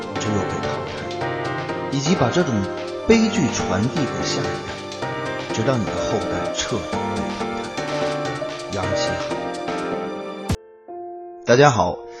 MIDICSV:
0, 0, Header, 1, 7, 480
1, 0, Start_track
1, 0, Tempo, 476190
1, 982, Time_signature, 4, 2, 24, 8
1, 10633, End_track
2, 0, Start_track
2, 0, Title_t, "Violin section"
2, 0, Program_c, 0, 48
2, 0, Note_on_c, 0, 72, 79
2, 0, Note_on_c, 0, 84, 75
2, 2901, Note_on_c, 0, 74, 75
2, 2901, Note_on_c, 0, 86, 77
2, 2912, Note_off_c, 0, 84, 0
2, 2913, Note_off_c, 0, 72, 0
2, 10581, Note_on_c, 0, 69, 84
2, 10581, Note_on_c, 0, 81, 89
2, 10592, Note_off_c, 0, 74, 0
2, 10592, Note_off_c, 0, 86, 0
2, 10633, Note_off_c, 0, 69, 0
2, 10633, Note_off_c, 0, 81, 0
2, 10633, End_track
3, 0, Start_track
3, 0, Title_t, "Ambient pad"
3, 0, Program_c, 1, 92
3, 0, Note_on_c, 1, 81, 85
3, 356, Note_on_c, 1, 72, 84
3, 741, Note_off_c, 1, 81, 0
3, 741, Note_on_c, 1, 67, 71
3, 1290, Note_on_c, 1, 75, 72
3, 1941, Note_on_c, 1, 65, 68
3, 2337, Note_off_c, 1, 67, 0
3, 2379, Note_on_c, 1, 81, 81
3, 2902, Note_off_c, 1, 75, 0
3, 3297, Note_off_c, 1, 72, 0
3, 3861, Note_off_c, 1, 65, 0
3, 4196, Note_on_c, 1, 72, 90
3, 4581, Note_off_c, 1, 81, 0
3, 4582, Note_on_c, 1, 63, 70
3, 6220, Note_on_c, 1, 81, 79
3, 6742, Note_off_c, 1, 63, 0
3, 7137, Note_off_c, 1, 72, 0
3, 8035, Note_on_c, 1, 72, 79
3, 8421, Note_on_c, 1, 63, 82
3, 8422, Note_off_c, 1, 81, 0
3, 8701, Note_on_c, 1, 79, 78
3, 10017, Note_off_c, 1, 79, 0
3, 10101, Note_off_c, 1, 63, 0
3, 10101, Note_off_c, 1, 72, 0
3, 10633, End_track
4, 0, Start_track
4, 0, Title_t, "Grand piano"
4, 0, Program_c, 2, 0
4, 156, Note_on_c, 2, 50, 90
4, 156, Note_on_c, 2, 60, 78
4, 156, Note_on_c, 2, 62, 80
4, 156, Note_on_c, 2, 66, 80
4, 156, Note_on_c, 2, 69, 100
4, 364, Note_off_c, 2, 50, 0
4, 364, Note_off_c, 2, 60, 0
4, 364, Note_off_c, 2, 62, 0
4, 364, Note_off_c, 2, 66, 0
4, 364, Note_off_c, 2, 69, 0
4, 396, Note_on_c, 2, 50, 77
4, 396, Note_on_c, 2, 60, 71
4, 396, Note_on_c, 2, 62, 68
4, 396, Note_on_c, 2, 66, 73
4, 396, Note_on_c, 2, 69, 87
4, 604, Note_off_c, 2, 50, 0
4, 604, Note_off_c, 2, 60, 0
4, 604, Note_off_c, 2, 62, 0
4, 604, Note_off_c, 2, 66, 0
4, 604, Note_off_c, 2, 69, 0
4, 636, Note_on_c, 2, 48, 74
4, 636, Note_on_c, 2, 60, 65
4, 636, Note_on_c, 2, 62, 68
4, 636, Note_on_c, 2, 66, 67
4, 636, Note_on_c, 2, 69, 81
4, 725, Note_off_c, 2, 48, 0
4, 725, Note_off_c, 2, 60, 0
4, 725, Note_off_c, 2, 62, 0
4, 725, Note_off_c, 2, 66, 0
4, 725, Note_off_c, 2, 69, 0
4, 1221, Note_on_c, 2, 48, 89
4, 1221, Note_on_c, 2, 60, 84
4, 1221, Note_on_c, 2, 63, 78
4, 1221, Note_on_c, 2, 67, 80
4, 1221, Note_on_c, 2, 70, 96
4, 1436, Note_off_c, 2, 48, 0
4, 1436, Note_off_c, 2, 60, 0
4, 1436, Note_off_c, 2, 63, 0
4, 1436, Note_off_c, 2, 67, 0
4, 1436, Note_off_c, 2, 70, 0
4, 1461, Note_on_c, 2, 48, 71
4, 1461, Note_on_c, 2, 60, 64
4, 1461, Note_on_c, 2, 63, 65
4, 1461, Note_on_c, 2, 67, 65
4, 1461, Note_on_c, 2, 72, 80
4, 1575, Note_off_c, 2, 48, 0
4, 1575, Note_off_c, 2, 60, 0
4, 1575, Note_off_c, 2, 63, 0
4, 1575, Note_off_c, 2, 67, 0
4, 1575, Note_off_c, 2, 72, 0
4, 1701, Note_on_c, 2, 53, 92
4, 1701, Note_on_c, 2, 60, 81
4, 1701, Note_on_c, 2, 63, 83
4, 1701, Note_on_c, 2, 67, 81
4, 1701, Note_on_c, 2, 70, 103
4, 1873, Note_off_c, 2, 53, 0
4, 1873, Note_off_c, 2, 60, 0
4, 1873, Note_off_c, 2, 63, 0
4, 1873, Note_off_c, 2, 67, 0
4, 1873, Note_off_c, 2, 70, 0
4, 2076, Note_on_c, 2, 53, 82
4, 2076, Note_on_c, 2, 60, 77
4, 2076, Note_on_c, 2, 63, 80
4, 2076, Note_on_c, 2, 65, 78
4, 2076, Note_on_c, 2, 69, 97
4, 2160, Note_off_c, 2, 53, 0
4, 2160, Note_off_c, 2, 60, 0
4, 2160, Note_off_c, 2, 63, 0
4, 2160, Note_off_c, 2, 65, 0
4, 2160, Note_off_c, 2, 69, 0
4, 2181, Note_on_c, 2, 53, 80
4, 2181, Note_on_c, 2, 60, 76
4, 2181, Note_on_c, 2, 63, 72
4, 2181, Note_on_c, 2, 65, 76
4, 2181, Note_on_c, 2, 72, 84
4, 2889, Note_off_c, 2, 53, 0
4, 2889, Note_off_c, 2, 60, 0
4, 2889, Note_off_c, 2, 63, 0
4, 2889, Note_off_c, 2, 65, 0
4, 2889, Note_off_c, 2, 72, 0
4, 3141, Note_on_c, 2, 43, 85
4, 3141, Note_on_c, 2, 58, 81
4, 3141, Note_on_c, 2, 65, 80
4, 3141, Note_on_c, 2, 67, 82
4, 3141, Note_on_c, 2, 69, 99
4, 3356, Note_off_c, 2, 43, 0
4, 3356, Note_off_c, 2, 58, 0
4, 3356, Note_off_c, 2, 65, 0
4, 3356, Note_off_c, 2, 67, 0
4, 3356, Note_off_c, 2, 69, 0
4, 3381, Note_on_c, 2, 58, 68
4, 3381, Note_on_c, 2, 65, 67
4, 3381, Note_on_c, 2, 67, 66
4, 3381, Note_on_c, 2, 70, 78
4, 3382, Note_on_c, 2, 43, 75
4, 3495, Note_off_c, 2, 58, 0
4, 3495, Note_off_c, 2, 65, 0
4, 3495, Note_off_c, 2, 67, 0
4, 3495, Note_off_c, 2, 70, 0
4, 3496, Note_off_c, 2, 43, 0
4, 3621, Note_on_c, 2, 58, 88
4, 3622, Note_on_c, 2, 65, 80
4, 3622, Note_on_c, 2, 67, 81
4, 3622, Note_on_c, 2, 69, 99
4, 3793, Note_off_c, 2, 58, 0
4, 3794, Note_off_c, 2, 65, 0
4, 3794, Note_off_c, 2, 67, 0
4, 3794, Note_off_c, 2, 69, 0
4, 3996, Note_on_c, 2, 50, 88
4, 3996, Note_on_c, 2, 60, 79
4, 3996, Note_on_c, 2, 62, 81
4, 3996, Note_on_c, 2, 66, 79
4, 3996, Note_on_c, 2, 69, 95
4, 4204, Note_off_c, 2, 50, 0
4, 4204, Note_off_c, 2, 60, 0
4, 4204, Note_off_c, 2, 62, 0
4, 4204, Note_off_c, 2, 66, 0
4, 4204, Note_off_c, 2, 69, 0
4, 4236, Note_on_c, 2, 50, 79
4, 4236, Note_on_c, 2, 60, 71
4, 4236, Note_on_c, 2, 62, 70
4, 4236, Note_on_c, 2, 66, 71
4, 4236, Note_on_c, 2, 69, 83
4, 4444, Note_off_c, 2, 50, 0
4, 4444, Note_off_c, 2, 60, 0
4, 4444, Note_off_c, 2, 62, 0
4, 4444, Note_off_c, 2, 66, 0
4, 4444, Note_off_c, 2, 69, 0
4, 4476, Note_on_c, 2, 48, 75
4, 4476, Note_on_c, 2, 60, 67
4, 4476, Note_on_c, 2, 62, 68
4, 4476, Note_on_c, 2, 66, 64
4, 4476, Note_on_c, 2, 69, 77
4, 4565, Note_off_c, 2, 48, 0
4, 4565, Note_off_c, 2, 60, 0
4, 4565, Note_off_c, 2, 62, 0
4, 4565, Note_off_c, 2, 66, 0
4, 4565, Note_off_c, 2, 69, 0
4, 5061, Note_on_c, 2, 48, 88
4, 5061, Note_on_c, 2, 60, 82
4, 5061, Note_on_c, 2, 63, 81
4, 5061, Note_on_c, 2, 67, 80
4, 5061, Note_on_c, 2, 70, 103
4, 5276, Note_off_c, 2, 48, 0
4, 5276, Note_off_c, 2, 60, 0
4, 5276, Note_off_c, 2, 63, 0
4, 5276, Note_off_c, 2, 67, 0
4, 5276, Note_off_c, 2, 70, 0
4, 5301, Note_on_c, 2, 48, 68
4, 5301, Note_on_c, 2, 60, 68
4, 5301, Note_on_c, 2, 63, 65
4, 5301, Note_on_c, 2, 67, 66
4, 5302, Note_on_c, 2, 72, 83
4, 5415, Note_off_c, 2, 48, 0
4, 5415, Note_off_c, 2, 60, 0
4, 5415, Note_off_c, 2, 63, 0
4, 5415, Note_off_c, 2, 67, 0
4, 5415, Note_off_c, 2, 72, 0
4, 5541, Note_on_c, 2, 60, 81
4, 5541, Note_on_c, 2, 63, 83
4, 5541, Note_on_c, 2, 67, 83
4, 5541, Note_on_c, 2, 70, 95
4, 5542, Note_on_c, 2, 53, 90
4, 5713, Note_off_c, 2, 53, 0
4, 5713, Note_off_c, 2, 60, 0
4, 5713, Note_off_c, 2, 63, 0
4, 5713, Note_off_c, 2, 67, 0
4, 5713, Note_off_c, 2, 70, 0
4, 5916, Note_on_c, 2, 53, 86
4, 5916, Note_on_c, 2, 60, 80
4, 5916, Note_on_c, 2, 63, 77
4, 5916, Note_on_c, 2, 65, 80
4, 5916, Note_on_c, 2, 69, 93
4, 6124, Note_off_c, 2, 53, 0
4, 6124, Note_off_c, 2, 60, 0
4, 6124, Note_off_c, 2, 63, 0
4, 6124, Note_off_c, 2, 65, 0
4, 6124, Note_off_c, 2, 69, 0
4, 6156, Note_on_c, 2, 53, 76
4, 6156, Note_on_c, 2, 60, 72
4, 6156, Note_on_c, 2, 63, 71
4, 6156, Note_on_c, 2, 65, 70
4, 6156, Note_on_c, 2, 69, 87
4, 6364, Note_off_c, 2, 53, 0
4, 6364, Note_off_c, 2, 60, 0
4, 6364, Note_off_c, 2, 63, 0
4, 6364, Note_off_c, 2, 65, 0
4, 6364, Note_off_c, 2, 69, 0
4, 6397, Note_on_c, 2, 53, 77
4, 6397, Note_on_c, 2, 60, 66
4, 6397, Note_on_c, 2, 63, 69
4, 6397, Note_on_c, 2, 65, 65
4, 6397, Note_on_c, 2, 69, 82
4, 6485, Note_off_c, 2, 53, 0
4, 6485, Note_off_c, 2, 60, 0
4, 6485, Note_off_c, 2, 63, 0
4, 6485, Note_off_c, 2, 65, 0
4, 6485, Note_off_c, 2, 69, 0
4, 6982, Note_on_c, 2, 43, 90
4, 6982, Note_on_c, 2, 58, 85
4, 6982, Note_on_c, 2, 65, 80
4, 6982, Note_on_c, 2, 67, 79
4, 6982, Note_on_c, 2, 69, 96
4, 7196, Note_off_c, 2, 43, 0
4, 7196, Note_off_c, 2, 58, 0
4, 7196, Note_off_c, 2, 65, 0
4, 7196, Note_off_c, 2, 67, 0
4, 7196, Note_off_c, 2, 69, 0
4, 7222, Note_on_c, 2, 43, 74
4, 7222, Note_on_c, 2, 58, 66
4, 7222, Note_on_c, 2, 65, 66
4, 7222, Note_on_c, 2, 67, 67
4, 7222, Note_on_c, 2, 70, 80
4, 7336, Note_off_c, 2, 43, 0
4, 7336, Note_off_c, 2, 58, 0
4, 7336, Note_off_c, 2, 65, 0
4, 7336, Note_off_c, 2, 67, 0
4, 7336, Note_off_c, 2, 70, 0
4, 7462, Note_on_c, 2, 58, 91
4, 7462, Note_on_c, 2, 65, 85
4, 7462, Note_on_c, 2, 67, 86
4, 7462, Note_on_c, 2, 69, 97
4, 7633, Note_off_c, 2, 65, 0
4, 7633, Note_off_c, 2, 67, 0
4, 7633, Note_off_c, 2, 69, 0
4, 7634, Note_off_c, 2, 58, 0
4, 7836, Note_on_c, 2, 50, 91
4, 7836, Note_on_c, 2, 60, 84
4, 7836, Note_on_c, 2, 62, 78
4, 7836, Note_on_c, 2, 66, 82
4, 7836, Note_on_c, 2, 69, 100
4, 8044, Note_off_c, 2, 50, 0
4, 8044, Note_off_c, 2, 60, 0
4, 8044, Note_off_c, 2, 62, 0
4, 8044, Note_off_c, 2, 66, 0
4, 8044, Note_off_c, 2, 69, 0
4, 8076, Note_on_c, 2, 62, 69
4, 8076, Note_on_c, 2, 66, 75
4, 8076, Note_on_c, 2, 69, 85
4, 8077, Note_on_c, 2, 50, 76
4, 8077, Note_on_c, 2, 60, 72
4, 8284, Note_off_c, 2, 50, 0
4, 8284, Note_off_c, 2, 60, 0
4, 8284, Note_off_c, 2, 62, 0
4, 8284, Note_off_c, 2, 66, 0
4, 8284, Note_off_c, 2, 69, 0
4, 8316, Note_on_c, 2, 48, 78
4, 8316, Note_on_c, 2, 66, 65
4, 8317, Note_on_c, 2, 60, 69
4, 8317, Note_on_c, 2, 62, 67
4, 8317, Note_on_c, 2, 69, 80
4, 8405, Note_off_c, 2, 48, 0
4, 8405, Note_off_c, 2, 60, 0
4, 8405, Note_off_c, 2, 62, 0
4, 8405, Note_off_c, 2, 66, 0
4, 8405, Note_off_c, 2, 69, 0
4, 8901, Note_on_c, 2, 48, 93
4, 8901, Note_on_c, 2, 60, 85
4, 8901, Note_on_c, 2, 63, 83
4, 8901, Note_on_c, 2, 67, 82
4, 8901, Note_on_c, 2, 70, 99
4, 9116, Note_off_c, 2, 48, 0
4, 9116, Note_off_c, 2, 60, 0
4, 9116, Note_off_c, 2, 63, 0
4, 9116, Note_off_c, 2, 67, 0
4, 9116, Note_off_c, 2, 70, 0
4, 9142, Note_on_c, 2, 48, 69
4, 9142, Note_on_c, 2, 60, 67
4, 9142, Note_on_c, 2, 63, 68
4, 9142, Note_on_c, 2, 67, 67
4, 9142, Note_on_c, 2, 72, 81
4, 9256, Note_off_c, 2, 48, 0
4, 9256, Note_off_c, 2, 60, 0
4, 9256, Note_off_c, 2, 63, 0
4, 9256, Note_off_c, 2, 67, 0
4, 9256, Note_off_c, 2, 72, 0
4, 9382, Note_on_c, 2, 53, 91
4, 9382, Note_on_c, 2, 60, 83
4, 9382, Note_on_c, 2, 63, 81
4, 9382, Note_on_c, 2, 67, 80
4, 9382, Note_on_c, 2, 70, 105
4, 9554, Note_off_c, 2, 53, 0
4, 9554, Note_off_c, 2, 60, 0
4, 9554, Note_off_c, 2, 63, 0
4, 9554, Note_off_c, 2, 67, 0
4, 9554, Note_off_c, 2, 70, 0
4, 9756, Note_on_c, 2, 53, 92
4, 9756, Note_on_c, 2, 60, 81
4, 9756, Note_on_c, 2, 63, 80
4, 9756, Note_on_c, 2, 65, 83
4, 9756, Note_on_c, 2, 69, 98
4, 9964, Note_off_c, 2, 53, 0
4, 9964, Note_off_c, 2, 60, 0
4, 9964, Note_off_c, 2, 63, 0
4, 9964, Note_off_c, 2, 65, 0
4, 9964, Note_off_c, 2, 69, 0
4, 9996, Note_on_c, 2, 53, 80
4, 9996, Note_on_c, 2, 60, 71
4, 9996, Note_on_c, 2, 63, 73
4, 9996, Note_on_c, 2, 65, 73
4, 9996, Note_on_c, 2, 69, 85
4, 10101, Note_off_c, 2, 53, 0
4, 10101, Note_off_c, 2, 69, 0
4, 10102, Note_off_c, 2, 60, 0
4, 10102, Note_off_c, 2, 63, 0
4, 10102, Note_off_c, 2, 65, 0
4, 10633, End_track
5, 0, Start_track
5, 0, Title_t, "Downlifter"
5, 0, Program_c, 3, 103
5, 10581, Note_on_c, 3, 60, 78
5, 10633, Note_off_c, 3, 60, 0
5, 10633, End_track
6, 0, Start_track
6, 0, Title_t, "Swell"
6, 0, Program_c, 4, 103
6, 9621, Note_on_c, 4, 60, 73
6, 10581, Note_off_c, 4, 60, 0
6, 10633, End_track
7, 0, Start_track
7, 0, Title_t, "Drums"
7, 21, Note_on_c, 9, 82, 84
7, 122, Note_off_c, 9, 82, 0
7, 157, Note_on_c, 9, 42, 44
7, 257, Note_off_c, 9, 42, 0
7, 261, Note_on_c, 9, 82, 65
7, 362, Note_off_c, 9, 82, 0
7, 501, Note_on_c, 9, 82, 81
7, 602, Note_off_c, 9, 82, 0
7, 636, Note_on_c, 9, 42, 40
7, 737, Note_off_c, 9, 42, 0
7, 741, Note_on_c, 9, 82, 64
7, 842, Note_off_c, 9, 82, 0
7, 877, Note_on_c, 9, 38, 42
7, 977, Note_off_c, 9, 38, 0
7, 982, Note_on_c, 9, 82, 79
7, 1082, Note_off_c, 9, 82, 0
7, 1116, Note_on_c, 9, 42, 39
7, 1217, Note_off_c, 9, 42, 0
7, 1221, Note_on_c, 9, 82, 68
7, 1322, Note_off_c, 9, 82, 0
7, 1461, Note_on_c, 9, 82, 86
7, 1562, Note_off_c, 9, 82, 0
7, 1596, Note_on_c, 9, 38, 45
7, 1697, Note_off_c, 9, 38, 0
7, 1701, Note_on_c, 9, 82, 63
7, 1802, Note_off_c, 9, 82, 0
7, 1941, Note_on_c, 9, 82, 82
7, 2042, Note_off_c, 9, 82, 0
7, 2076, Note_on_c, 9, 38, 47
7, 2177, Note_off_c, 9, 38, 0
7, 2181, Note_on_c, 9, 82, 63
7, 2282, Note_off_c, 9, 82, 0
7, 2421, Note_on_c, 9, 82, 82
7, 2522, Note_off_c, 9, 82, 0
7, 2661, Note_on_c, 9, 82, 62
7, 2762, Note_off_c, 9, 82, 0
7, 2796, Note_on_c, 9, 38, 44
7, 2897, Note_off_c, 9, 38, 0
7, 2901, Note_on_c, 9, 82, 80
7, 3002, Note_off_c, 9, 82, 0
7, 3142, Note_on_c, 9, 82, 64
7, 3242, Note_off_c, 9, 82, 0
7, 3381, Note_on_c, 9, 82, 81
7, 3482, Note_off_c, 9, 82, 0
7, 3516, Note_on_c, 9, 38, 52
7, 3617, Note_off_c, 9, 38, 0
7, 3622, Note_on_c, 9, 82, 63
7, 3722, Note_off_c, 9, 82, 0
7, 3861, Note_on_c, 9, 82, 83
7, 3962, Note_off_c, 9, 82, 0
7, 3996, Note_on_c, 9, 42, 45
7, 4097, Note_off_c, 9, 42, 0
7, 4101, Note_on_c, 9, 82, 61
7, 4202, Note_off_c, 9, 82, 0
7, 4341, Note_on_c, 9, 82, 81
7, 4442, Note_off_c, 9, 82, 0
7, 4476, Note_on_c, 9, 42, 41
7, 4577, Note_off_c, 9, 42, 0
7, 4581, Note_on_c, 9, 82, 64
7, 4682, Note_off_c, 9, 82, 0
7, 4716, Note_on_c, 9, 38, 42
7, 4817, Note_off_c, 9, 38, 0
7, 4821, Note_on_c, 9, 82, 78
7, 4922, Note_off_c, 9, 82, 0
7, 4956, Note_on_c, 9, 42, 43
7, 5057, Note_off_c, 9, 42, 0
7, 5061, Note_on_c, 9, 82, 65
7, 5162, Note_off_c, 9, 82, 0
7, 5301, Note_on_c, 9, 82, 85
7, 5402, Note_off_c, 9, 82, 0
7, 5436, Note_on_c, 9, 38, 45
7, 5537, Note_off_c, 9, 38, 0
7, 5542, Note_on_c, 9, 82, 65
7, 5642, Note_off_c, 9, 82, 0
7, 5781, Note_on_c, 9, 82, 81
7, 5882, Note_off_c, 9, 82, 0
7, 5916, Note_on_c, 9, 38, 49
7, 6017, Note_off_c, 9, 38, 0
7, 6021, Note_on_c, 9, 82, 64
7, 6122, Note_off_c, 9, 82, 0
7, 6261, Note_on_c, 9, 82, 84
7, 6362, Note_off_c, 9, 82, 0
7, 6502, Note_on_c, 9, 82, 67
7, 6602, Note_off_c, 9, 82, 0
7, 6637, Note_on_c, 9, 38, 45
7, 6737, Note_off_c, 9, 38, 0
7, 6741, Note_on_c, 9, 82, 84
7, 6842, Note_off_c, 9, 82, 0
7, 6981, Note_on_c, 9, 82, 68
7, 7082, Note_off_c, 9, 82, 0
7, 7221, Note_on_c, 9, 82, 84
7, 7322, Note_off_c, 9, 82, 0
7, 7356, Note_on_c, 9, 38, 53
7, 7457, Note_off_c, 9, 38, 0
7, 7461, Note_on_c, 9, 82, 60
7, 7562, Note_off_c, 9, 82, 0
7, 7701, Note_on_c, 9, 82, 87
7, 7802, Note_off_c, 9, 82, 0
7, 7836, Note_on_c, 9, 42, 46
7, 7937, Note_off_c, 9, 42, 0
7, 7941, Note_on_c, 9, 38, 82
7, 7941, Note_on_c, 9, 82, 61
7, 8009, Note_off_c, 9, 38, 0
7, 8009, Note_off_c, 9, 82, 0
7, 8009, Note_on_c, 9, 38, 84
7, 8009, Note_on_c, 9, 82, 64
7, 8076, Note_off_c, 9, 38, 0
7, 8076, Note_off_c, 9, 82, 0
7, 8076, Note_on_c, 9, 38, 77
7, 8076, Note_on_c, 9, 82, 62
7, 8129, Note_off_c, 9, 38, 0
7, 8129, Note_off_c, 9, 82, 0
7, 8129, Note_on_c, 9, 38, 82
7, 8129, Note_on_c, 9, 82, 60
7, 8181, Note_off_c, 9, 82, 0
7, 8181, Note_on_c, 9, 82, 85
7, 8230, Note_off_c, 9, 38, 0
7, 8282, Note_off_c, 9, 82, 0
7, 8316, Note_on_c, 9, 42, 41
7, 8417, Note_off_c, 9, 42, 0
7, 8422, Note_on_c, 9, 82, 64
7, 8522, Note_off_c, 9, 82, 0
7, 8556, Note_on_c, 9, 38, 42
7, 8657, Note_off_c, 9, 38, 0
7, 8661, Note_on_c, 9, 82, 82
7, 8762, Note_off_c, 9, 82, 0
7, 8796, Note_on_c, 9, 42, 43
7, 8897, Note_off_c, 9, 42, 0
7, 8901, Note_on_c, 9, 82, 66
7, 9002, Note_off_c, 9, 82, 0
7, 9141, Note_on_c, 9, 82, 86
7, 9242, Note_off_c, 9, 82, 0
7, 9276, Note_on_c, 9, 38, 47
7, 9377, Note_off_c, 9, 38, 0
7, 9381, Note_on_c, 9, 82, 62
7, 9482, Note_off_c, 9, 82, 0
7, 9621, Note_on_c, 9, 82, 82
7, 9722, Note_off_c, 9, 82, 0
7, 9756, Note_on_c, 9, 38, 50
7, 9857, Note_off_c, 9, 38, 0
7, 9861, Note_on_c, 9, 82, 65
7, 9962, Note_off_c, 9, 82, 0
7, 10581, Note_on_c, 9, 36, 117
7, 10581, Note_on_c, 9, 42, 89
7, 10581, Note_on_c, 9, 49, 105
7, 10581, Note_on_c, 9, 82, 86
7, 10582, Note_off_c, 9, 82, 0
7, 10582, Note_on_c, 9, 82, 46
7, 10633, Note_off_c, 9, 36, 0
7, 10633, Note_off_c, 9, 42, 0
7, 10633, Note_off_c, 9, 49, 0
7, 10633, Note_off_c, 9, 82, 0
7, 10633, End_track
0, 0, End_of_file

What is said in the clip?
只有被淘汰，以及把这种悲剧传递给下一代，直到你的后代彻底被淘汰。杨奇涵，大家好，